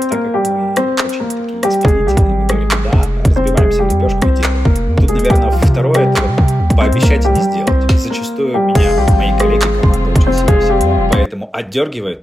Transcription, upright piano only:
0.00 0.10 C4 medium
0.12 0.32 A#3 medium
0.12 0.31 A#4 loud
0.34 0.75 G3 medium
0.34 0.74 G4 medium
0.77 1.18 C4 medium
0.77 1.17 C5 medium
1.20 1.61 A#3 medium
1.20 1.60 A#4 medium
1.64 1.83 G3 medium
1.64 1.83 G4 medium
1.85 2.05 G#3 medium
1.85 2.04 G#4 loud
2.07 2.48 G3 medium
2.07 2.47 G4 medium
2.49 3.32 G#3 medium
2.49 3.32 G#4 medium
3.36 3.56 C4 medium
3.36 3.55 C5 medium
3.58 3.78 G#3 medium
3.58 3.77 G#4 loud
3.79 4.20 G3 medium
3.79 4.20 G4 medium
4.23 4.63 C4 medium
4.23 4.63 C5 medium
4.66 5.07 A#3 medium
4.66 5.06 A#4 medium
5.09 5.29 G#3 medium
5.09 5.28 G#4 medium
5.30 5.50 G3 medium
5.30 5.50 G4 loud
5.52 5.93 F3 medium
5.52 5.92 F4 medium
5.95 6.78 G3 medium
5.95 6.77 G4 medium
6.81 7.01 C4 medium
6.81 7.00 C5 medium
7.02 7.23 A#3 medium
7.02 7.22 A#4 loud
7.25 7.65 G3 medium
7.25 7.65 G4 medium
7.67 8.08 C4 medium
7.67 8.08 C5 medium
8.10 8.51 A#3 medium
8.10 8.51 A#4 medium
8.54 8.74 G3 medium
8.54 8.74 G4 medium
8.76 8.95 G#3 medium
8.76 8.95 G#4 loud
8.98 9.38 G3 medium
8.98 9.38 G4 medium
9.40 10.23 G#3 medium
9.40 10.22 G#4 medium
10.27 10.47 C4 medium
10.27 10.46 C5 medium
10.48 10.68 G#3 medium
10.48 10.68 G#4 loud
10.70 11.11 G3 medium
10.70 11.10 G4 medium
11.13 11.26 C4 medium
11.13 11.26 C5 medium

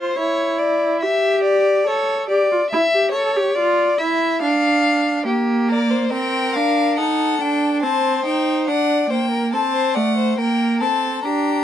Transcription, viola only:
0.00 0.16 F4 medium
0.18 1.04 E4 medium
1.03 1.87 G4 medium
1.88 2.29 A4 medium
2.30 2.51 G4 medium
2.52 2.60 F4 medium
2.73 2.81 E4 medium
2.94 3.14 G4 medium
3.15 3.38 A4 medium
3.36 3.57 G4 medium
3.58 3.99 F4 medium
4.00 4.41 E4 medium
4.42 5.25 D4 medium
5.28 6.11 A#3 medium
6.13 6.57 C4 medium
6.55 6.99 D4 medium
6.98 7.40 D#4 medium
7.41 7.84 D4 medium
7.83 8.25 C4 medium
8.26 8.70 D#4 medium
8.68 9.10 D4 medium
9.10 9.55 A#3 medium
9.53 9.98 C4 medium
9.96 10.38 A3 medium
10.39 10.83 A#3 medium
10.81 11.24 C4 medium
11.25 11.63 D4 medium

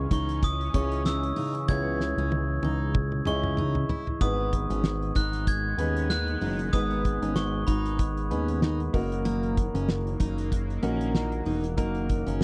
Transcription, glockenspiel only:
0.00 0.12 C#6 loud
0.13 0.41 C#6 medium
0.44 0.76 D#6 loud
0.75 1.04 C#6 medium
1.06 1.65 E6 medium
1.68 3.54 G#6 loud
3.27 4.24 C#6 medium
4.22 5.19 D#6 medium
5.16 5.30 F#6 medium
5.48 6.12 G#6 loud
6.10 6.75 F#6 loud
6.73 7.38 D#6 loud
7.36 7.65 C#6 medium
7.67 8.90 B5 medium

